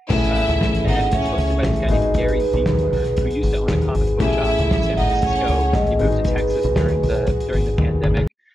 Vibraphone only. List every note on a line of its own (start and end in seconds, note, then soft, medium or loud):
0.14 0.91 E5 loud
0.89 1.15 F#5 loud
1.14 1.93 E5 loud
1.91 2.17 D#5 loud
2.17 3.15 B4 medium
4.22 5.00 E5 loud
4.97 5.77 F#5 loud
5.74 6.27 D#5 loud
6.26 7.24 B4 medium